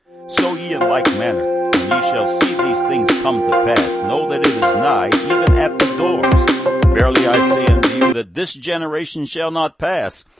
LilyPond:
<<
  \new Staff \with { instrumentName = "Synth stab" } { \time 4/4 \key c \phrygian \tempo 4 = 177 r2 r16 <f' c'' f''>16 r4. | r4. <f' c'' f''>2 <f' c'' f''>16 r16 | r2 r16 <f' c'' f''>16 r4. | r4. <f' c'' f''>2 <f' c'' f''>16 r16 |
r2 r16 <c' g' c''>16 r4. | r4. <c' g' c''>2 <c' g' c''>16 r16 | }
  \new Staff \with { instrumentName = "Analog synth pad" } { \time 4/4 \key c \phrygian << { <f' g''>1~ | <f' g''>1~ | <f' g''>1~ | <f' g''>1 |
<c' c''>1~ | <c' c''>1 | } \\ { c''1~ | c''1 | bes'1~ | bes'1 |
g'1~ | g'1 | } >> }
  \new Staff \with { instrumentName = "Felt piano" } { \time 4/4 \key c \phrygian r1 | r1 | r1 | r1 |
f'16 r8. c''8 f'16 r8. f'16 r8. c''8 | f'16 r8. f'16 r8. c''8 f'16 r8. f'16 r16 | }
  \new DrumStaff \with { instrumentName = "Drums" } \drummode { \time 4/4 r4 sn4 r4 sn4 | r4 sn4 r4 sn4 | r4 sn4 r4 sn4 | r4 sn4 r4 sn4 |
bd4 sn4 r8 bd8 sn4 | bd8 bd8 sn4 r8 bd8 sn4 | }
>>